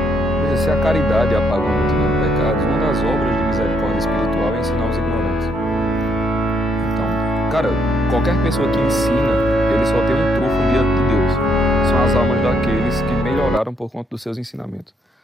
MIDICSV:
0, 0, Header, 1, 2, 480
1, 0, Start_track
1, 0, Key_signature, 3, "major"
1, 0, Tempo, 966184
1, 1256, Time_signature, 3, 2, 24, 8
1, 1256, Tempo, 1001669
1, 3656, Tempo, 952381
1, 6698, End_track
2, 0, Start_track
2, 0, Title_t, "Pipe organ"
2, 0, Program_c, 0, 19
2, 0, Note_on_c, 0, 28, 63
2, 0, Note_on_c, 0, 40, 68
2, 0, Note_on_c, 0, 56, 54
2, 0, Note_on_c, 0, 61, 52
2, 0, Note_on_c, 0, 68, 57
2, 0, Note_on_c, 0, 73, 93
2, 744, Note_off_c, 0, 28, 0
2, 744, Note_off_c, 0, 61, 0
2, 745, Note_off_c, 0, 40, 0
2, 745, Note_off_c, 0, 56, 0
2, 745, Note_off_c, 0, 68, 0
2, 745, Note_off_c, 0, 73, 0
2, 764, Note_on_c, 0, 62, 52
2, 765, Note_on_c, 0, 38, 66
2, 765, Note_on_c, 0, 57, 55
2, 765, Note_on_c, 0, 71, 102
2, 766, Note_on_c, 0, 26, 64
2, 766, Note_on_c, 0, 66, 53
2, 1240, Note_off_c, 0, 57, 0
2, 1240, Note_off_c, 0, 62, 0
2, 1241, Note_off_c, 0, 26, 0
2, 1241, Note_off_c, 0, 38, 0
2, 1241, Note_off_c, 0, 66, 0
2, 1241, Note_off_c, 0, 71, 0
2, 1253, Note_on_c, 0, 57, 48
2, 1253, Note_on_c, 0, 61, 51
2, 1253, Note_on_c, 0, 69, 92
2, 1254, Note_on_c, 0, 28, 57
2, 1254, Note_on_c, 0, 64, 47
2, 1255, Note_on_c, 0, 40, 63
2, 1719, Note_off_c, 0, 69, 0
2, 1735, Note_on_c, 0, 71, 83
2, 1836, Note_off_c, 0, 71, 0
2, 1855, Note_on_c, 0, 73, 83
2, 1956, Note_off_c, 0, 73, 0
2, 1973, Note_on_c, 0, 74, 88
2, 2075, Note_off_c, 0, 74, 0
2, 2090, Note_on_c, 0, 73, 92
2, 2192, Note_off_c, 0, 57, 0
2, 2192, Note_off_c, 0, 61, 0
2, 2193, Note_off_c, 0, 28, 0
2, 2193, Note_off_c, 0, 64, 0
2, 2193, Note_off_c, 0, 73, 0
2, 2194, Note_off_c, 0, 40, 0
2, 2208, Note_on_c, 0, 71, 86
2, 2209, Note_on_c, 0, 28, 55
2, 2209, Note_on_c, 0, 40, 54
2, 2210, Note_on_c, 0, 64, 48
2, 2211, Note_on_c, 0, 59, 45
2, 2312, Note_off_c, 0, 71, 0
2, 2329, Note_on_c, 0, 69, 84
2, 2434, Note_off_c, 0, 69, 0
2, 2451, Note_on_c, 0, 68, 73
2, 2657, Note_off_c, 0, 68, 0
2, 2678, Note_off_c, 0, 28, 0
2, 2678, Note_off_c, 0, 40, 0
2, 2679, Note_off_c, 0, 59, 0
2, 2679, Note_off_c, 0, 64, 0
2, 2694, Note_on_c, 0, 57, 47
2, 2695, Note_on_c, 0, 64, 46
2, 2695, Note_on_c, 0, 69, 74
2, 2696, Note_on_c, 0, 45, 56
2, 2697, Note_on_c, 0, 33, 55
2, 2698, Note_on_c, 0, 61, 47
2, 3637, Note_off_c, 0, 57, 0
2, 3637, Note_off_c, 0, 64, 0
2, 3638, Note_off_c, 0, 33, 0
2, 3638, Note_off_c, 0, 45, 0
2, 3638, Note_off_c, 0, 69, 0
2, 3639, Note_off_c, 0, 61, 0
2, 3656, Note_on_c, 0, 35, 58
2, 3657, Note_on_c, 0, 62, 46
2, 3657, Note_on_c, 0, 74, 92
2, 3658, Note_on_c, 0, 56, 48
2, 3658, Note_on_c, 0, 59, 48
2, 3659, Note_on_c, 0, 47, 57
2, 4130, Note_off_c, 0, 35, 0
2, 4130, Note_off_c, 0, 74, 0
2, 4131, Note_off_c, 0, 47, 0
2, 4131, Note_off_c, 0, 56, 0
2, 4131, Note_off_c, 0, 59, 0
2, 4131, Note_off_c, 0, 62, 0
2, 4145, Note_on_c, 0, 33, 62
2, 4146, Note_on_c, 0, 57, 49
2, 4146, Note_on_c, 0, 61, 51
2, 4147, Note_on_c, 0, 45, 59
2, 4148, Note_on_c, 0, 64, 50
2, 4148, Note_on_c, 0, 73, 96
2, 5084, Note_off_c, 0, 33, 0
2, 5084, Note_off_c, 0, 57, 0
2, 5084, Note_off_c, 0, 61, 0
2, 5085, Note_off_c, 0, 45, 0
2, 5085, Note_off_c, 0, 64, 0
2, 5085, Note_off_c, 0, 73, 0
2, 5101, Note_on_c, 0, 30, 68
2, 5102, Note_on_c, 0, 61, 58
2, 5102, Note_on_c, 0, 66, 61
2, 5103, Note_on_c, 0, 57, 55
2, 5104, Note_on_c, 0, 42, 68
2, 5104, Note_on_c, 0, 76, 105
2, 5305, Note_off_c, 0, 76, 0
2, 5561, Note_off_c, 0, 30, 0
2, 5561, Note_off_c, 0, 66, 0
2, 5562, Note_off_c, 0, 57, 0
2, 5562, Note_off_c, 0, 61, 0
2, 5563, Note_off_c, 0, 42, 0
2, 5572, Note_on_c, 0, 68, 61
2, 5573, Note_on_c, 0, 28, 74
2, 5573, Note_on_c, 0, 40, 75
2, 5573, Note_on_c, 0, 56, 60
2, 5573, Note_on_c, 0, 61, 63
2, 5574, Note_on_c, 0, 73, 123
2, 6035, Note_off_c, 0, 28, 0
2, 6035, Note_off_c, 0, 40, 0
2, 6035, Note_off_c, 0, 68, 0
2, 6036, Note_off_c, 0, 56, 0
2, 6036, Note_off_c, 0, 61, 0
2, 6048, Note_on_c, 0, 26, 72
2, 6048, Note_on_c, 0, 54, 60
2, 6049, Note_on_c, 0, 38, 71
2, 6050, Note_on_c, 0, 59, 64
2, 6050, Note_on_c, 0, 69, 59
2, 6513, Note_off_c, 0, 73, 0
2, 6518, Note_off_c, 0, 26, 0
2, 6518, Note_off_c, 0, 54, 0
2, 6519, Note_off_c, 0, 38, 0
2, 6519, Note_off_c, 0, 59, 0
2, 6519, Note_off_c, 0, 69, 0
2, 6531, Note_on_c, 0, 61, 55
2, 6533, Note_on_c, 0, 28, 66
2, 6533, Note_on_c, 0, 40, 69
2, 6533, Note_on_c, 0, 54, 54
2, 6533, Note_on_c, 0, 68, 54
2, 6533, Note_on_c, 0, 71, 101
2, 6698, Note_off_c, 0, 28, 0
2, 6698, Note_off_c, 0, 40, 0
2, 6698, Note_off_c, 0, 54, 0
2, 6698, Note_off_c, 0, 61, 0
2, 6698, Note_off_c, 0, 68, 0
2, 6698, Note_off_c, 0, 71, 0
2, 6698, End_track
0, 0, End_of_file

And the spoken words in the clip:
Veja, se a caridade apaga uma multidão de pecados, uma das obras de misericórdia espiritual é ensinar os ignorantes. Então, cara, qualquer pessoa que ensina, ele só tem um trufo diante de Deus. São as almas daqueles que melhoraram por conta dos seus ensinamentos.